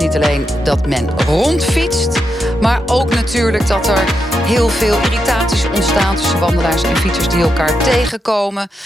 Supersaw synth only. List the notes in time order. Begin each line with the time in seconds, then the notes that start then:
3.60 A#2 A#3 C#4 F4 C#5 F5
3.96 A#2 A#3 C#4 F4 C#5 G#5
4.32 A#2 A#3 C#4 F4 C#5 G#5
4.68 A#2 A#3 C#4 F4 C#5 F5
4.92 A#2 A#3 C#4 F4 C#5 F5
5.16 A#2 A#3 C#4 F4 C#5 F5
5.52 A#2 A#3 C#4 F4 C#5 F5
5.88 A#2 A#3 C#4 F4 C#5 G#5
6.24 A#2 A#3 C#4 F4 C#5 G#5
6.60 A#2 A#3 C#4 F4 C#5 F5
6.84 A#2 A#3 C#4 F4 C#5 F5
7.08 A#2 A#3 C#4 F4 C#5 F5
7.44 A#2 A#3 C#4 F4 C#5 F5
7.80 A#2 A#3 C#4 F4 C#5 G#5